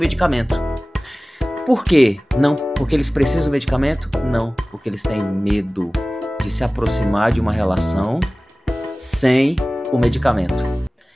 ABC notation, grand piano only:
X:1
M:4/4
L:1/16
Q:"Swing 16ths" 1/4=66
K:Emix
V:1 name="Grand piano"
z2 [EGBe] z3 [EGBe] [Be] z2 [DFAd] [DFAd] z2 [DFAd] z | z2 [EGBe] z3 [EGBe] [Be] z2 [EA=ce] [EAce] z2 [EAce] z | z2 [EGBe] z3 [EGBe] [Be] z2 [DFAd] [DFAd] z2 [DFAd] z |]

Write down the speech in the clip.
medicamento. Por quê? Não porque eles precisam do medicamento? Não, porque eles têm medo de se aproximar de uma relação sem o medicamento.